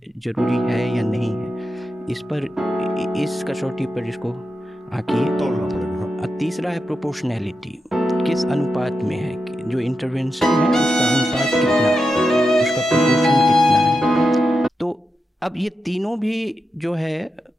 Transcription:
0.37 grand piano F#3 B3 D#4 E4 G#4
2.57 grand piano F#3 A3 C#4 E4 G#4
5.08 grand piano F#3 A3 C#4 D4 A4
7.91 grand piano F#3 A3 B3 E4 A4
10.41 grand piano E3 G#3 B3 D#4 G#4, violin B5
10.73 violin F#5
11.36 violin E5
11.52 grand piano E3 G#3 B3 D#4 B4
11.67 grand piano E3 G#3 B3 D#4 G#4, violin D#5
11.98 violin C#5
12.15 grand piano E3 G#3 B3 D#4 F#4
12.29 violin D#5
12.59 grand piano D#4 F#4, violin E5
12.91 grand piano D#3 E3 G#3 B3 B4
13.24 violin G#5
14.02 grand piano E3 G#3 B3 D#4 G#4
14.15 grand piano E3 G#3 B3 D#4 G#4
14.64 grand piano E3 G#3 B3 D#4 F#4

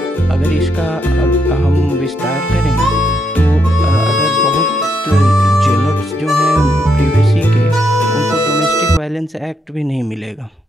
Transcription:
Already playing: harmonica A4
0.01 twelve-string acoustic guitar D4 G4 A4
0.14 fingered electric bass F1, twelve-string acoustic guitar A3 C4 F4 A4
0.44 twelve-string acoustic guitar F3 A3 C4 F4 A4
0.58 twelve-string acoustic guitar C4 F4 A4
0.74 twelve-string acoustic guitar A3 C4 F4 A4
1.02 fingered electric bass C2, twelve-string acoustic guitar F3 A3 C4 F4 A4
1.32 twelve-string acoustic guitar A3 C4 F4 A4
1.45 twelve-string acoustic guitar C4 F4 A4
1.63 fingered electric bass F2
1.75 twelve-string acoustic guitar C4 F4 A4
1.89 twelve-string acoustic guitar A3 C4 F4 A4
2.05 twelve-string acoustic guitar C4 F4 A4
2.19 twelve-string acoustic guitar F3 A3 C4 F4 A4, harmonica A4
2.48 fingered electric bass A1, twelve-string acoustic guitar A3 C#4 E4 A4
2.77 twelve-string acoustic guitar A2 E3 A3 C#4 E4 A4, harmonica C#5
2.91 twelve-string acoustic guitar A3 C#4 E4 A4
3.05 twelve-string acoustic guitar A3 C#4 E4 A4
3.35 fingered electric bass E2, twelve-string acoustic guitar A2 E3 A3 C#4 E4 A4
3.64 twelve-string acoustic guitar A3 C#4 E4 A4, harmonica C#5
3.79 twelve-string acoustic guitar A3 C#4 E4 A4
3.95 fingered electric bass A2
4.07 twelve-string acoustic guitar A3 C#4 E4 A4
4.21 twelve-string acoustic guitar A3 C#4 E4 A4
4.37 twelve-string acoustic guitar A3 C#4 E4 A4
4.52 twelve-string acoustic guitar A2 E3 A3 C#4 E4 A4
4.66 twelve-string acoustic guitar A3 C#4 E4 A4
4.80 twelve-string acoustic guitar A3 C#4 E4 A4, harmonica E5
5.08 fingered electric bass G2, twelve-string acoustic guitar G3 D4 G4 A4, harmonica D5
5.38 twelve-string acoustic guitar G3 D4 G4 A4
5.66 twelve-string acoustic guitar G3 D4 G4 A4
5.96 twelve-string acoustic guitar G3 D4 G4 A4
6.11 twelve-string acoustic guitar D4 G4 A4
6.28 harmonica D5
6.40 twelve-string acoustic guitar D4 G4 A4
6.55 fingered electric bass D2, twelve-string acoustic guitar G3 D4 G4 A4, harmonica B4
6.85 fingered electric bass D2, harmonica A4
6.98 twelve-string acoustic guitar G3 D4 G4 A4
7.14 fingered electric bass G#2, twelve-string acoustic guitar G3 D4 G4 A4
7.26 twelve-string acoustic guitar D4 G4 A4
7.41 twelve-string acoustic guitar A2 E3 A3 E4 A4 B4, fingered electric bass A2
7.70 twelve-string acoustic guitar A3 E4 A4 B4, harmonica B4
8.00 twelve-string acoustic guitar A2 E3 A3 E4 A4 B4
8.29 twelve-string acoustic guitar A3 E4 A4 B4, harmonica E5
8.44 twelve-string acoustic guitar A3 E4 A4 B4
8.61 harmonica E5
8.72 twelve-string acoustic guitar A3 E4 A4 B4
8.86 fingered electric bass E2, twelve-string acoustic guitar A3 E4 A4 B4

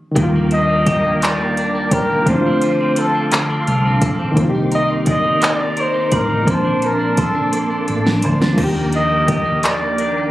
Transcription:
0.11 reed electric piano D#3 G3
0.15 fingered electric bass D#2, clean electric guitar D#3, reed electric piano A#3, tonewheel organ A#4 G5 A#5 D6, kick, closed hi-hat
0.23 reed electric piano F4
0.36 clean electric guitar A#3
0.51 clean electric guitar D4, flugelhorn D#5, closed hi-hat
0.69 clean electric guitar A#3
0.87 clean electric guitar G4, flugelhorn D#5, kick, closed hi-hat
1.03 clean electric guitar A#3
1.17 flugelhorn D#5
1.22 clean electric guitar D#3, flugelhorn D5, clap, closed hi-hat
1.40 clean electric guitar A#3
1.57 clean electric guitar D4, closed hi-hat
1.75 clean electric guitar A#3
1.91 fingered electric bass C2, clean electric guitar G4, flugelhorn A#4, kick, closed hi-hat
2.11 clean electric guitar A#3
2.22 reed electric piano F3 A3, tonewheel organ A4 F5 C6, kick
2.27 fingered electric bass D2, clean electric guitar D3, reed electric piano C4, flugelhorn C5, closed hi-hat
2.31 reed electric piano D4 E4
2.41 reed electric piano F4
2.46 clean electric guitar C4
2.61 clean electric guitar F4, closed hi-hat
2.81 clean electric guitar C4
2.96 clean electric guitar A4, flugelhorn A4, closed hi-hat
3.14 clean electric guitar C4
3.31 clean electric guitar D3, flugelhorn A4, clap, closed hi-hat
3.50 clean electric guitar C4
3.67 fingered electric bass C2, clean electric guitar F4, closed hi-hat
3.85 clean electric guitar C4
4.02 fingered electric bass A#1, clean electric guitar A4, kick, closed hi-hat
4.20 clean electric guitar C4
4.32 reed electric piano D#3 A#3, tonewheel organ A#3 D#4
4.37 fingered electric bass C2, clean electric guitar C4, reed electric piano C4 D#4, kick, closed hi-hat
4.44 reed electric piano F4
4.50 reed electric piano G4
4.54 clean electric guitar D#4
4.72 clean electric guitar A#4, flugelhorn D#5, closed hi-hat
4.88 clean electric guitar D#4
5.06 clean electric guitar D5, kick, closed hi-hat
5.10 flugelhorn D#5
5.23 clean electric guitar D#4
5.41 clean electric guitar C4, clap, closed hi-hat
5.45 flugelhorn D5
5.59 clean electric guitar D#4
5.77 clean electric guitar A#4, closed hi-hat
5.81 flugelhorn C5
5.94 clean electric guitar D#4
6.12 fingered electric bass A1, flugelhorn A#4, clean electric guitar D5, kick, closed hi-hat
6.29 clean electric guitar D#4
6.42 reed electric piano F3 A#3, tonewheel organ A5
6.47 fingered electric bass A#1, clean electric guitar A#3, reed electric piano C4, flugelhorn C5, kick, closed hi-hat
6.51 reed electric piano D4 A5
6.65 clean electric guitar D4
6.82 clean electric guitar A4, flugelhorn A#4, closed hi-hat
6.99 clean electric guitar D4
7.17 flugelhorn A4, clean electric guitar C5, kick, closed hi-hat
7.35 clean electric guitar D4
7.52 clean electric guitar A#3, flugelhorn A4, closed hi-hat
7.71 clean electric guitar D4
7.88 fingered electric bass A1, clean electric guitar A4, closed hi-hat
8.06 clean electric guitar D4, snare
8.22 fingered electric bass D2, clean electric guitar C5, closed hi-hat
8.41 clean electric guitar D4, snare
8.53 reed electric piano F3 A#3
8.57 fingered electric bass D#2, clean electric guitar D#3, reed electric piano D#3, tonewheel organ A#4 G5 A#5, kick, crash
8.64 reed electric piano G4
8.75 clean electric guitar A#3
8.93 clean electric guitar D4, flugelhorn D#5, closed hi-hat
9.11 clean electric guitar A#3
9.28 clean electric guitar G4, flugelhorn D#5, kick, closed hi-hat
9.45 clean electric guitar A#3
9.63 clean electric guitar D#3, flugelhorn D5, clap, closed hi-hat
9.82 clean electric guitar A#3
9.98 clean electric guitar D4, closed hi-hat
10.18 clean electric guitar A#3

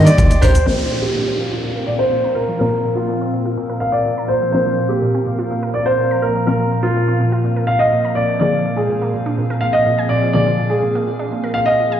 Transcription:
Already playing: synth pluck G3 A#3 D4 D#4 A#4, ambient pad G4 D5 G5 C6
0.05 grand piano D5, muted clean electric guitar stroke, closed hi-hat, shaker
0.18 analog synth bass D#2, muted clean electric guitar stroke, kick, closed hi-hat, floor tom, shaker
0.30 muted clean electric guitar stroke, closed hi-hat, floor tom, shaker
0.41 analog synth bass A1, clean electric guitar D4 G4 A#4, grand piano C5, floor tom, open hi-hat, shaker
0.54 muted clean electric guitar stroke, closed hi-hat, floor tom, shaker
0.66 synth arpeggio sound A#2, ambient pad A#2 F3 C4 A#4 F5, synth pluck F3 A#3 C4 A#4, grand piano C5, downlifter
0.79 synth arpeggio sound F3
0.91 synth arpeggio sound A#2
1.02 synth arpeggio sound A#3, grand piano G4
1.15 synth arpeggio sound A#2
1.27 synth arpeggio sound C4
1.39 synth arpeggio sound A#2
1.52 synth arpeggio sound F4
1.64 synth arpeggio sound A#2
1.76 synth arpeggio sound A#4
1.87 synth arpeggio sound A#2, grand piano D5
1.99 grand piano C5, synth arpeggio sound F5
2.12 synth arpeggio sound A#2
2.24 synth arpeggio sound A#5
2.35 synth arpeggio sound A#2, grand piano A#4
2.49 synth arpeggio sound F3
2.59 synth arpeggio sound A#2, synth pluck F3 A#3 C4 A#4, grand piano A#4
2.73 synth arpeggio sound F3
2.85 synth arpeggio sound A#2
2.95 synth arpeggio sound A#3, grand piano F4
3.09 synth arpeggio sound A#2
3.21 synth arpeggio sound C4
3.33 synth arpeggio sound A#2
3.45 synth arpeggio sound F4
3.57 synth arpeggio sound A#2
3.69 synth arpeggio sound A#4
3.80 synth arpeggio sound A#2, grand piano F5
3.92 grand piano D5, synth arpeggio sound F5
4.06 synth arpeggio sound A#2
4.18 synth arpeggio sound A#5
4.28 synth arpeggio sound A#2, grand piano C5
4.42 synth arpeggio sound F3
4.52 synth arpeggio sound A#2, synth pluck F3 A#3 C4 A#4, grand piano C5
4.66 synth arpeggio sound F3
4.78 synth arpeggio sound A#2
4.89 synth arpeggio sound A#3, grand piano G4
5.02 synth arpeggio sound A#2
5.14 synth arpeggio sound C4
5.27 synth arpeggio sound A#2
5.39 synth arpeggio sound F4
5.51 synth arpeggio sound A#2
5.63 synth arpeggio sound A#4
5.74 synth arpeggio sound A#2, grand piano D5
5.86 grand piano C5, synth arpeggio sound F5
5.99 synth arpeggio sound A#2
6.11 synth arpeggio sound A#5
6.22 synth arpeggio sound A#2, grand piano A#4
6.35 synth arpeggio sound F3
6.47 synth arpeggio sound A#2, synth pluck F3 A#3 C4 A#4, grand piano A#4
6.59 synth arpeggio sound F3
6.72 synth arpeggio sound A#2
6.83 synth arpeggio sound A#3, grand piano F4
6.96 synth arpeggio sound A#2
7.08 synth arpeggio sound C4
7.20 synth arpeggio sound A#2
7.32 synth arpeggio sound F4
7.44 synth arpeggio sound A#2
7.56 synth arpeggio sound A#4
7.67 synth arpeggio sound A#2, grand piano F5
7.79 grand piano D#5, synth arpeggio sound F5
7.93 synth arpeggio sound A#2
8.05 synth arpeggio sound A#5
8.15 synth arpeggio sound A#2, grand piano D5
8.29 synth arpeggio sound F3
8.40 synth arpeggio sound A#2, synth pluck D3 F3 A#3 G#4, ambient pad C4 G#4 F5, grand piano D5
8.53 synth arpeggio sound F3
8.65 synth arpeggio sound A#2
8.76 synth arpeggio sound G#3, grand piano G#4
8.90 synth arpeggio sound A#2
9.02 synth arpeggio sound A#3
9.14 synth arpeggio sound A#2
9.26 synth arpeggio sound D4
9.38 synth arpeggio sound A#2
9.50 synth arpeggio sound A#4
9.61 synth arpeggio sound A#2, grand piano F5
9.73 grand piano D#5, synth arpeggio sound F5
9.86 synth arpeggio sound A#2
9.99 synth arpeggio sound G#5
10.09 synth arpeggio sound A#2, grand piano D5
10.23 synth arpeggio sound F3
10.33 synth arpeggio sound A#2, synth pluck D3 F3 A#3 G#4, grand piano D5
10.47 synth arpeggio sound F3
10.59 synth arpeggio sound A#2
10.70 synth arpeggio sound G#3, grand piano G#4
10.83 synth arpeggio sound A#2
10.95 synth arpeggio sound A#3
11.07 synth arpeggio sound A#2
11.19 synth arpeggio sound D4
11.31 synth arpeggio sound A#2
11.44 synth arpeggio sound A#4
11.54 synth arpeggio sound A#2, grand piano F5
11.66 grand piano D#5, synth arpeggio sound F5
11.80 synth arpeggio sound A#2
11.92 synth arpeggio sound G#5

